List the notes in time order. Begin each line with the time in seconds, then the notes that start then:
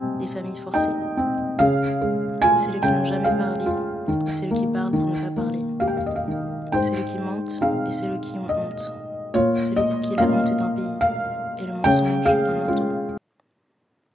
Already playing: C3 G3 C4 D#5 G#5
0.74 D#4 D#5 G5
1.17 C4
1.59 C#3 G#4 F5
2.01 G#3
2.42 F4 G#5
2.83 C#3 G5
3.24 G#3 G#4 F5
3.66 F4
4.08 D#3
4.51 A#3
4.93 D#3
5.36 A#3
5.80 G4 F5
5.88 G5
5.97 F5
6.06 D#5
6.16 F5
6.28 D#3
6.72 G#2 C5 G5
7.61 C4 D#4 G#4 F5
8.49 D#5
9.34 A#2 F4 C#5
9.76 D#5
10.18 A#3 C#4 F4 F5
11.01 F5
11.84 C#3 C#5 G5
12.25 G#4 F5
12.68 G#3 C#4 F4